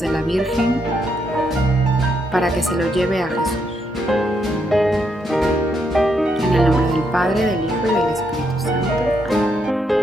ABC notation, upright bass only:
X:1
M:4/4
L:1/8
Q:"Swing" 1/4=123
K:Gm
V:1 name="Upright bass" clef=bass
G,,,2 A,,,2 B,,,2 C,,2 | D,,2 E,,2 F,,2 B,,2 | E,,2 G,,2 F,,2 E,,2 | D,,2 C,,2 B,,,2 A,,,2 |
G,,,2 F,,,2 A,,,2 B,,,2 |]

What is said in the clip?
de la Virgen para que se lo lleve a Jesús. Del Padre, del Hijo y del Espíritu Santo.